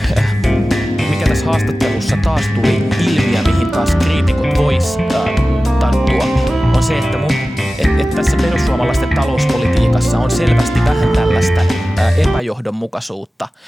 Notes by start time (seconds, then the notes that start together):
0.04 kick, snare
0.17 G#2, closed hi-hat
0.32 high conga
0.44 C3 G#3 A#3 C4 D#4 F4, kick, closed hi-hat, low conga
0.59 muted slap bass stroke
0.71 G#2, snare, closed hi-hat
0.98 G2, open hi-hat, low conga
1.26 G#2 G#3 A#3 C4 D#4 G4, kick, closed hi-hat
1.42 muted slap bass stroke
1.53 G#2, closed hi-hat
1.80 C3, snare, closed hi-hat
1.97 muted slap bass stroke, high conga
2.08 G#2, closed hi-hat, low conga
2.24 kick
2.36 G#2, snare
2.52 high conga
2.63 C3 G#3 A#3 C4 D#4 G4, snare, low conga
2.79 muted slap bass stroke
2.91 G#2, snare
3.07 snare, high conga
3.18 G2, snare, low conga
3.34 snare
3.45 F2 G3 A3 C4 E4 F4, kick, closed hi-hat
3.72 G3 A3 C4 D4 E4 G4, muted slap bass stroke, closed hi-hat
3.88 E2, kick
4.00 snare, closed hi-hat
4.16 F2
4.28 C4, kick, closed hi-hat
4.44 D3
4.55 C4, kick, closed hi-hat
4.71 F2
4.83 A3, closed hi-hat
4.99 F3
5.10 muted slap bass stroke, snare, closed hi-hat
5.26 G2
5.37 C2 G3 A#3 C4 D4 E4, kick, closed hi-hat
5.65 A#3, closed hi-hat
5.92 G3 A#3 C4 D4 G4, closed hi-hat
6.07 C3, kick
6.20 snare, closed hi-hat
6.35 C2, snare
6.47 E4, kick, closed hi-hat
6.63 A#1
6.74 kick, closed hi-hat
6.90 G2
7.02 G2, closed hi-hat
7.29 C3, snare, closed hi-hat
7.45 muted slap bass stroke
7.57 G2, open hi-hat
7.73 muted slap bass stroke
7.83 D2 F3 A3 C4 D4 E4 G4, kick, closed hi-hat
8.11 F3 A3 C4 D4 F4 G4, muted slap bass stroke, closed hi-hat
8.27 C2, kick
8.39 snare, closed hi-hat
8.55 D2
8.67 E4, kick, closed hi-hat
8.82 C3
8.94 E4, kick, closed hi-hat
9.11 D2
9.22 C4, closed hi-hat
9.37 D3, snare
9.49 muted slap bass stroke, snare, closed hi-hat
9.65 F2
9.76 A#1 A3 A#3 C4 D4 F4, kick, closed hi-hat
10.05 D4, closed hi-hat
10.28 A3 A#3 C4 D4 F4 G4, closed hi-hat
10.36 F4
10.47 A#2, kick
10.59 snare, closed hi-hat
10.75 A#1, snare
10.87 A4, kick, closed hi-hat
11.02 A1
11.14 kick, closed hi-hat
11.30 F2
11.42 F2, closed hi-hat
11.58 snare
11.69 G2 A5, snare, closed hi-hat
11.97 F2 D5, open hi-hat
12.24 F1 G3 A3 C4 E4 F4 G4, kick, closed hi-hat